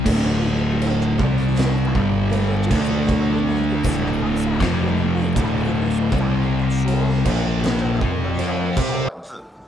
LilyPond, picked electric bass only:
\new Staff \with { instrumentName = "Picked electric bass" } { \clef bass \time 4/4 \key d \minor \tempo 4 = 79 d,,4. c,4 g,,4 d,8~ | d,4 d,,4 f,,4 d,,4 | c,4. bes,,4 f,4 c8 | }